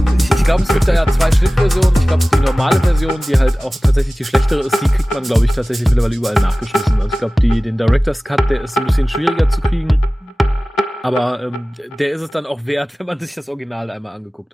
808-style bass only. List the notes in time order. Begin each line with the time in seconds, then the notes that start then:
Already playing: B1
0.31 E1
0.70 E1
1.07 E1
1.46 E1
1.96 E2
2.33 E2
2.72 E2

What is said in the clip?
ich, ich glaube, es gibt da ja zwei Schnittversionen. Ich glaube, die normale Version, die halt auch tatsächlich die schlechtere ist, die kriegt man, glaube ich, tatsächlich mittlerweile überall nachgeschmissen. Also ich glaube, den Director's Cut, der ist ein bisschen schwieriger zu kriegen. Aber ähm, der ist es dann auch wert, wenn man sich das Original einmal angeguckt